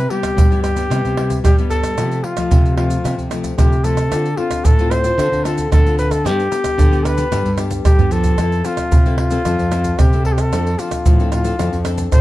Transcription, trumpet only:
0.00 0.12 B4 loud
0.10 0.62 G4 medium
0.63 1.40 G4 medium
1.45 1.57 G4 medium
1.70 2.26 A4 loud
2.24 2.77 F4 medium
2.77 3.27 F4 medium
3.58 3.86 G4 medium
3.84 4.39 A4 loud
4.38 4.66 F4 medium
4.65 4.93 A4 medium
4.91 5.46 C5 loud
5.44 5.71 A4 medium
5.72 5.97 A4 medium
5.99 6.13 B4 medium
6.12 6.28 A4 medium
6.26 7.07 G4 loud
7.06 7.59 B4 medium
7.86 8.13 G4 medium
8.12 8.67 A4 loud
8.66 9.18 F4 medium
9.19 10.00 F4 medium
9.99 10.26 G4 medium
10.26 10.34 A4 medium
10.33 10.42 G4 medium
10.41 10.81 A4 loud
10.80 11.32 F4 medium
11.33 11.82 F4 medium
12.13 12.21 C5 loud

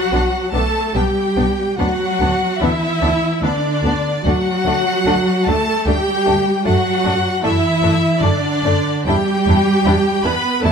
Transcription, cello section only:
0.00 0.48 F#3 medium
0.53 0.94 A3 medium
0.95 1.78 G3 medium
1.79 2.59 F#3 medium
2.61 3.42 E3 medium
3.43 4.25 D3 medium
4.25 5.44 F#3 loud
5.47 5.87 A3 medium
5.87 6.66 G3 medium
6.66 7.42 F#3 medium
7.43 8.20 E3 medium
8.21 9.07 D3 medium
9.07 10.24 G3 loud
10.25 10.63 B3 medium
10.64 10.71 A3 medium

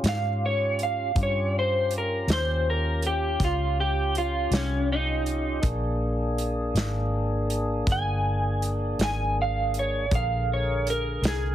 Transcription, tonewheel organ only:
0.00 1.12 C#4 medium
0.00 1.12 F4 medium
0.00 1.12 G4 medium
1.17 5.60 C#4 medium
1.17 5.60 F4 medium
1.17 5.60 G4 medium
5.62 10.07 A#3 medium
5.62 10.06 D4 medium
5.62 10.06 G#4 medium
10.12 11.55 D3 medium
10.12 11.55 G#4 medium
10.12 11.55 A#4 medium

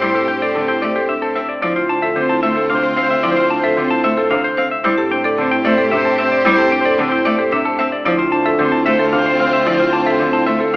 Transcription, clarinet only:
0.09 0.29 C5 medium
0.37 0.57 C5 medium
0.65 0.85 C5 medium
0.93 1.13 C5 soft
1.21 1.41 C5 soft
1.63 1.82 C5 soft
1.91 2.10 C5 soft
2.19 2.39 C5 medium
2.46 2.66 C5 medium
2.75 2.94 C5 medium
3.03 3.22 C5 medium
3.31 3.50 C5 medium
3.59 3.79 C5 medium
3.87 4.06 C5 medium
4.15 4.35 C5 medium
4.43 4.62 C5 soft
4.85 5.04 C5 soft
5.12 5.32 C5 medium
5.41 5.60 C5 medium
5.68 5.88 C5 medium
5.96 6.16 C5 medium
6.25 6.44 C5 medium
6.53 6.72 C5 medium
6.81 7.00 C5 medium
7.08 7.28 C5 medium
7.37 7.56 C5 medium
7.65 7.84 C5 soft
8.06 8.25 C5 medium
8.34 8.53 C5 medium
8.62 8.82 C5 medium
8.90 9.09 C5 medium
9.18 9.37 C5 medium
9.46 9.65 C5 medium
9.74 9.93 C5 medium
10.02 10.21 C5 medium
10.30 10.50 C5 medium
10.58 10.76 C5 soft

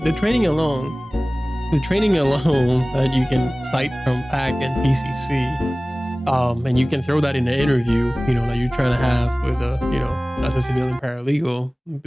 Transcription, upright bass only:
0.02 0.25 A#1 medium
0.30 1.09 A#1 medium
1.13 2.18 A#1 medium
2.24 2.47 B1 medium
2.52 3.31 F#1 medium
3.35 4.42 B1 medium
4.47 4.71 F2 medium
4.75 5.56 C2 loud
5.59 6.69 F2 medium
6.74 7.55 F2 medium
7.59 7.83 C2 medium
7.87 8.11 A#1 medium
8.15 8.77 F1 medium
8.77 8.83 A1 soft
8.84 8.91 A#1 medium
8.91 8.97 B1 medium
8.98 9.77 C2 medium
9.82 10.05 G1 medium
10.09 10.32 F2 medium
10.38 10.99 C2 medium

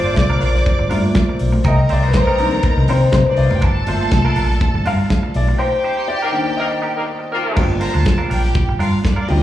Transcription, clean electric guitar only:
0.04 0.15 D4 medium
0.04 0.15 F4 medium
0.04 0.17 C5 medium
0.16 muted clean electric guitar stroke soft
0.30 0.39 D4 medium
0.30 0.40 F4 medium
0.30 0.40 A#4 medium
0.41 0.55 D4 medium
0.41 0.54 F4 medium
0.41 0.53 A#4 medium
0.54 muted clean electric guitar stroke soft
0.66 muted clean electric guitar stroke soft
0.79 muted clean electric guitar stroke soft
0.90 1.08 D4 medium
0.90 1.03 F4 medium
0.90 1.02 A#4 medium
1.03 muted clean electric guitar stroke medium
1.15 muted clean electric guitar stroke soft
1.29 muted clean electric guitar stroke soft
1.52 muted clean electric guitar stroke soft
1.65 1.82 C4 medium
1.65 1.77 D#4 medium
1.65 1.76 A#4 loud
1.77 muted clean electric guitar stroke soft
1.90 2.03 C4 medium
1.90 2.02 D#4 medium
1.90 2.02 C5 medium
2.03 2.14 C4 medium
2.03 2.14 D#4 medium
2.03 2.15 C5 medium
2.15 muted clean electric guitar stroke soft
2.27 2.38 C4 medium
2.27 2.38 D#4 medium
2.27 2.39 A#4 medium
2.39 2.53 C4 medium
2.39 2.52 D#4 medium
2.39 2.51 A#4 medium
2.52 muted clean electric guitar stroke soft
2.63 muted clean electric guitar stroke soft
2.78 muted clean electric guitar stroke soft
2.89 3.06 C4 medium
2.89 3.02 D#4 medium
2.89 3.01 A#4 medium
3.03 muted clean electric guitar stroke soft
3.14 muted clean electric guitar stroke soft
3.26 muted clean electric guitar stroke soft
3.51 muted clean electric guitar stroke medium
3.61 3.79 D4 medium
3.61 3.75 F4 loud
3.61 3.75 A#4 medium
3.76 muted clean electric guitar stroke medium
3.88 4.00 D4 medium
3.88 4.00 F4 medium
3.88 3.99 C5 medium
4.00 4.11 D4 medium
4.00 4.12 F4 medium
4.00 4.12 C5 medium
4.12 muted clean electric guitar stroke soft
4.25 4.35 D4 medium
4.25 4.36 F4 medium
4.25 4.36 A#4 loud
4.36 4.50 D4 medium
4.36 4.49 F4 medium
4.36 4.49 A#4 medium
4.50 muted clean electric guitar stroke soft
4.62 muted clean electric guitar stroke soft
4.75 muted clean electric guitar stroke soft
4.85 5.03 D4 medium
4.85 4.99 F4 medium
4.85 4.98 A#4 medium
4.99 muted clean electric guitar stroke soft
5.10 muted clean electric guitar stroke soft
5.23 muted clean electric guitar stroke soft
5.48 muted clean electric guitar stroke soft
5.58 5.76 D#4 medium
5.58 5.72 G4 medium
5.58 5.71 A#4 medium
5.72 muted clean electric guitar stroke soft
5.84 5.97 D#4 medium
5.84 5.97 G4 medium
5.84 5.96 C5 medium
5.97 6.08 D#4 medium
5.97 6.09 G4 medium
5.97 6.09 C5 medium
6.09 muted clean electric guitar stroke medium
6.22 6.32 D#4 medium
6.22 6.33 G4 medium
6.22 6.34 A#4 medium
6.34 6.47 D#4 medium
6.34 6.46 G4 medium
6.34 6.46 A#4 medium
6.47 muted clean electric guitar stroke soft
6.58 muted clean electric guitar stroke soft
6.71 muted clean electric guitar stroke soft
6.82 6.99 D#4 medium
6.82 6.94 G4 medium
6.82 6.94 A#4 medium
6.95 muted clean electric guitar stroke soft
7.06 muted clean electric guitar stroke soft
7.19 muted clean electric guitar stroke soft
7.44 muted clean electric guitar stroke soft
7.56 7.73 D4 medium
7.56 7.69 F4 medium
7.56 7.68 A#4 loud
7.69 muted clean electric guitar stroke medium
7.80 7.93 D4 medium
7.80 7.93 F4 medium
7.80 7.93 C5 medium
7.94 8.04 D4 medium
7.94 8.05 F4 medium
7.94 8.06 C5 medium
8.05 muted clean electric guitar stroke soft
8.18 8.29 D4 medium
8.18 8.29 F4 medium
8.18 8.29 A#4 medium
8.30 8.44 D4 medium
8.30 8.44 F4 medium
8.30 8.43 A#4 medium
8.44 muted clean electric guitar stroke soft
8.56 muted clean electric guitar stroke soft
8.69 muted clean electric guitar stroke soft
8.79 8.96 D4 medium
8.79 8.92 F4 medium
8.79 8.92 A#4 medium
8.93 muted clean electric guitar stroke soft
9.04 muted clean electric guitar stroke soft
9.16 9.27 D4 medium
9.16 9.27 F4 medium
9.16 9.28 A#4 medium
9.28 muted clean electric guitar stroke soft

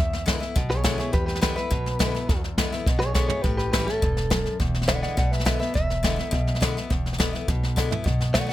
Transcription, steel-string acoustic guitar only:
0.00 0.53 E2 medium
0.26 0.40 D3 medium
0.26 0.41 G#3 medium
0.26 0.41 B3 medium
0.26 0.39 E4 medium
0.40 0.56 B3 soft
0.40 0.55 E4 medium
0.56 1.11 B2 loud
0.84 0.98 D3 medium
0.84 0.99 G#3 medium
0.84 0.98 B3 loud
0.84 0.97 E4 loud
0.98 1.13 B3 soft
0.98 1.13 E4 medium
1.13 1.68 E2 medium
1.41 1.56 D3 medium
1.41 1.56 G#3 medium
1.41 1.56 B3 loud
1.41 1.54 E4 medium
1.56 1.71 B3 soft
1.56 1.70 E4 medium
1.71 2.26 B2 loud
1.99 2.14 D3 medium
1.99 2.14 G#3 medium
1.99 2.14 B3 medium
1.99 2.13 E4 medium
2.15 2.30 B3 soft
2.15 2.29 E4 medium
2.29 2.84 E2 medium
2.58 2.72 D3 medium
2.58 2.72 G#3 medium
2.58 2.72 B3 loud
2.58 2.71 E4 medium
2.72 2.87 B3 soft
2.72 2.86 E4 medium
2.87 3.42 B2 medium
3.15 3.29 D3 medium
3.15 3.29 G#3 medium
3.15 3.30 B3 medium
3.15 3.28 E4 medium
3.30 3.44 B3 medium
3.30 3.44 E4 medium
3.44 3.99 A2 medium
3.73 3.87 E3 medium
3.73 3.87 G3 medium
3.73 3.88 C#4 medium
3.73 3.86 E4 medium
3.88 4.03 C#4 soft
3.88 4.02 E4 medium
4.02 4.30 G2 medium
4.30 4.58 F#2 medium
4.60 5.15 E2 medium
4.88 5.16 D3 medium
4.88 5.16 G#3 medium
4.88 5.16 B3 medium
4.88 5.16 E4 medium
5.17 5.72 B2 loud
5.45 5.60 D3 medium
5.45 5.60 G#3 medium
5.45 5.60 B3 medium
5.45 5.58 E4 medium
5.60 5.75 B3 medium
5.60 5.74 E4 medium
5.74 6.29 E2 medium
6.03 6.17 D3 medium
6.03 6.17 G#3 medium
6.03 6.17 B3 medium
6.03 6.15 E4 medium
6.16 6.32 B3 soft
6.16 6.31 E4 medium
6.31 6.87 B2 loud
6.61 6.75 D3 medium
6.61 6.76 G#3 medium
6.61 6.76 B3 medium
6.61 6.76 E4 loud
6.77 6.91 B3 soft
6.77 6.90 E4 medium
6.90 7.45 E2 medium
7.18 7.33 D3 medium
7.18 7.33 G#3 medium
7.18 7.33 B3 medium
7.18 7.32 E4 medium
7.33 7.48 B3 soft
7.33 7.47 E4 medium
7.48 8.03 B2 loud
7.76 7.90 D3 medium
7.76 7.91 G#3 medium
7.76 7.91 B3 medium
7.76 7.90 E4 loud
7.91 8.06 B3 medium
7.91 8.05 E4 medium
8.04 8.52 B2 medium
8.34 8.48 D#3 medium
8.34 8.48 A3 medium
8.34 8.48 B3 medium
8.34 8.45 F#4 medium
8.47 8.52 B3 soft
8.47 8.52 F#4 medium

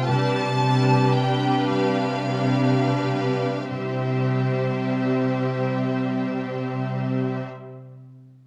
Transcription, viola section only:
0.10 0.59 G3 soft
0.10 0.59 D4 soft
0.60 2.30 G3 soft
0.60 2.30 D4 soft
2.34 3.68 G3 soft
2.34 3.68 D4 soft
3.70 7.45 G3 soft
3.70 7.45 C4 soft

